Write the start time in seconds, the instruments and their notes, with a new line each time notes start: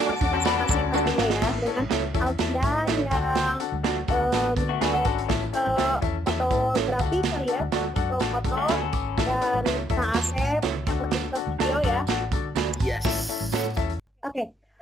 Already playing: grand piano D3, violin section F#4 A5 D6
0.09 muted fingered electric bass stroke, high conga
0.21 fingered electric bass E2, grand piano D4 F#4 A4 F#5, kick, closed hi-hat, tambourine, high conga
0.33 clean electric guitar C#4 A4
0.45 grand piano D4 F#4 A4 F#5, clean electric guitar D4 B4, snare, closed hi-hat, tambourine, muted conga
0.58 clean electric guitar C#4 A4, muted conga
0.69 fingered electric bass D2, grand piano D4 F#4 A4 D5, kick, closed hi-hat, tambourine, high conga
0.93 grand piano D4 F#4 A4 F#5 A5, clean electric guitar D4 F#4 A4 D5, tambourine, muted conga, high conga
1.06 snare, muted conga, low conga
1.18 fingered electric bass G#1, grand piano D4 F#4 A4 F#5, snare, tambourine
1.30 snare
1.42 fingered electric bass A1, grand piano A2 C#4 E4 A4 E5, kick, snare, crash, tambourine, muted conga, low conga
1.66 grand piano C#4 E4 A4 C#5, closed hi-hat, tambourine
1.79 fingered electric bass A1, high conga
1.89 fingered electric bass C#2, clean electric guitar C#4 E4 A4 C#5, grand piano C#4 E4 A4 E5, snare, closed hi-hat, tambourine
2.03 muted conga, high conga
2.14 fingered electric bass E2, grand piano C#4 E4 A4 E5, kick, closed hi-hat, tambourine, high conga, low conga
2.26 closed hi-hat
2.38 fingered electric bass E2, grand piano C#4 E4 A4 E5, snare, closed hi-hat, tambourine
2.63 fingered electric bass A2, grand piano C#4 E4 A4 E5, kick, closed hi-hat, tambourine, high conga
2.87 fingered electric bass A1, clean electric guitar C#4 E4 A4 C#5, grand piano C#4 E4 A4 E5, snare, closed hi-hat, tambourine, high conga
2.99 low conga
3.11 fingered electric bass D2, grand piano D3 D4 F#4 A4 F#5, kick, snare, closed hi-hat, tambourine
3.35 snare, closed hi-hat, tambourine, muted conga, low conga
3.48 muted conga
3.60 grand piano D4 F#4 A4 F#5, closed hi-hat, tambourine
3.72 fingered electric bass D2, high conga
3.83 grand piano D4 F#4 A4 F#5, clean electric guitar D4 F#4 A4 D5, snare, closed hi-hat, tambourine
3.97 muted conga, high conga
4.08 fingered electric bass D2, grand piano D4 F#4 A4 F#5, kick, closed hi-hat, tambourine, high conga, low conga
4.32 fingered electric bass A1, grand piano D4 F#4 A4 B4, snare, closed hi-hat, tambourine, muted conga
4.56 fingered electric bass D3, grand piano D4 F#4 A4 D5, kick, closed hi-hat, tambourine, high conga
4.69 clean electric guitar A3 F#4
4.81 fingered electric bass D2, clean electric guitar B3 D4 F#4 G#4 A4 D5, grand piano D4 F#4 A4 F#5, snare, closed hi-hat, tambourine, muted conga, high conga
4.93 clean electric guitar C#4 A4, low conga
5.05 fingered electric bass G#1, grand piano D4 F#4 A4 F#5, kick, closed hi-hat, tambourine
5.18 closed hi-hat
5.28 fingered electric bass A1, grand piano A2 C#4 E4 A4 E5, kick, snare, closed hi-hat, tambourine, low conga
5.43 muted conga
5.53 grand piano C#4 E4 A4 E5, closed hi-hat, tambourine
5.66 fingered electric bass A1, high conga
5.76 fingered electric bass C#2, grand piano C#4 E4 A4 E5, clean electric guitar C#4 E4 A4 C#5, snare, closed hi-hat, tambourine
5.90 high conga
6.01 fingered electric bass E2, grand piano C#4 E4 A4 E5, kick, closed hi-hat, tambourine, high conga, low conga
6.26 fingered electric bass E2, grand piano C#4 E4 A4 E5, snare, closed hi-hat, tambourine, muted conga
6.39 muted conga
6.50 fingered electric bass A2, grand piano C#4 E4 A4 E5, kick, closed hi-hat, tambourine, high conga
6.75 fingered electric bass A1, grand piano C#4 E4 A4 E5, clean electric guitar C#4 E4 A4 C#5, snare, closed hi-hat, tambourine, muted conga, high conga
6.87 muted conga, low conga
6.99 fingered electric bass D2, grand piano D3 D4 F#4 A4 F5, kick, closed hi-hat, tambourine
7.06 grand piano F#5
7.12 closed hi-hat
7.23 snare, closed hi-hat, tambourine, muted conga, low conga
7.36 muted conga
7.48 grand piano D4 F#4 A4 F#5, closed hi-hat, tambourine
7.60 fingered electric bass D2, high conga
7.72 fingered electric bass D2, clean electric guitar D4 F#4 A4 D5, grand piano D4 F#4 A4 F#5, snare, closed hi-hat, tambourine
7.84 high conga
7.96 fingered electric bass F#2, grand piano D4 F#4 A4 F#5, kick, closed hi-hat, tambourine, high conga
8.19 fingered electric bass A1, grand piano D4 F#4 A4 F#5, snare, closed hi-hat, tambourine
8.44 fingered electric bass D3, grand piano D4 F#4 A4 F#5, kick, closed hi-hat, tambourine, high conga
8.57 clean electric guitar A3 F#4
8.68 fingered electric bass D2, clean electric guitar B3 D4 F#4 G#4 A4 D5, grand piano F#5 A5, snare, closed hi-hat, tambourine, muted conga, high conga
8.81 clean electric guitar C#4 A4, low conga
8.93 fingered electric bass G#1, grand piano B5 D6, kick, closed hi-hat, tambourine
9.17 fingered electric bass A1, grand piano A2 C#4 E4 A4 E5, kick, snare, closed hi-hat, tambourine, muted conga, low conga
9.41 grand piano C#4 E4 A4 F#5, closed hi-hat, tambourine
9.53 fingered electric bass A1, high conga
9.65 fingered electric bass C#2, clean electric guitar C#4 E4 A4 C#5, grand piano C#4 E4 A4 E5, snare, closed hi-hat, tambourine
9.78 high conga
9.90 fingered electric bass E2, grand piano C#4 E4 A4 E5, kick, closed hi-hat, tambourine, high conga, low conga
10.02 closed hi-hat
10.14 fingered electric bass E2, grand piano A5 C#6, snare, closed hi-hat, tambourine
10.38 fingered electric bass A2, grand piano F#5 A5, kick, closed hi-hat, tambourine, high conga
10.62 fingered electric bass C#2, clean electric guitar C#4 E4 A4 C#5, grand piano C#5 E5, snare, closed hi-hat, tambourine, high conga
10.75 low conga
10.87 fingered electric bass D2, grand piano D3 D4 F#4 A4 F#5, kick, snare, closed hi-hat, tambourine
11.11 snare, closed hi-hat, tambourine, muted conga, low conga
11.35 grand piano D4 F#4 A4 F#5, closed hi-hat, tambourine
11.47 fingered electric bass D2, high conga
11.59 fingered electric bass D2, clean electric guitar D4 F#4 A4 D5, grand piano D4 F#4 A4 A5, snare, closed hi-hat, tambourine
11.72 high conga
11.84 fingered electric bass F#2, grand piano D4 F#4 A4 F#5, kick, closed hi-hat, tambourine, high conga, low conga
12.07 fingered electric bass A1, grand piano D4 F#4 A4 F#5, snare, closed hi-hat, tambourine
12.31 fingered electric bass D3, grand piano D4 F#4 A4 D5, kick, closed hi-hat, tambourine, high conga
12.55 fingered electric bass D2, clean electric guitar D4 F#4 A4 D5, grand piano G#5 B5, snare, closed hi-hat, tambourine, muted conga, high conga
12.68 low conga
12.80 fingered electric bass G#1, grand piano F#5 A5, kick, closed hi-hat, tambourine
13.05 fingered electric bass A1, grand piano A2 C#4 E4 A4 E5, kick, snare, closed hi-hat, tambourine, low conga
13.16 muted conga
13.27 grand piano C#4 E4 A4 E5, closed hi-hat, tambourine
13.41 fingered electric bass A1, high conga
13.52 fingered electric bass A2, clean electric guitar C#4 E4 A4 C#5, grand piano C#4 E4 A4 F#5, snare, closed hi-hat, tambourine, muted conga
13.64 high conga
13.76 fingered electric bass E2, grand piano C#4 E4 A4 E5, kick, closed hi-hat, tambourine, high conga, low conga
13.90 closed hi-hat